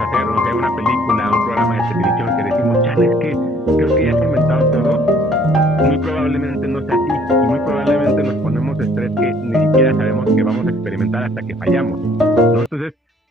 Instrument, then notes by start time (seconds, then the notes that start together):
felt piano
Already playing: F2 C3 C5 F5 G#5 A#5 C6
0.14 G#3 D6
0.37 C6
0.53 F4
0.63 A#5
0.86 C4 C6
1.09 D6
1.24 G#3
1.33 C6
1.57 A#2 F5 A#5
1.79 G#5
1.94 F3
2.03 G5
2.27 C4 F5
2.51 D5
2.62 A#2
2.74 C5
2.97 F3 F4 A#4
3.32 C4
3.67 D#2 D#4 G4 A#4
3.90 C5
4.02 A#2
4.12 D5
4.36 D#3 D#5
4.60 C5
4.73 A#3
4.85 D5
5.08 G3 D#5
5.32 F5
5.44 D#3
5.55 G5
5.78 F2 G#4 C5 F5
6.18 C3
6.54 G#3
6.91 F4 A#5
7.10 G#5
7.30 C4 G#4 C5 F5
7.49 D5
7.67 G#3
7.87 D4 D5
8.05 G#2 D#4 G4 C5 D#5
8.43 D#3
8.80 G#2
9.17 F4 F5
9.54 D#3 D#4 D#5
9.74 C4 G4 C5
9.90 G#2
10.26 A2 A3 C4 D#4 A4
10.62 F3
10.98 A2
11.67 F3 C#4 F4 C#5
12.03 A2
12.20 D#4 D#5
12.36 A#2 F4 A#4 C#5 F5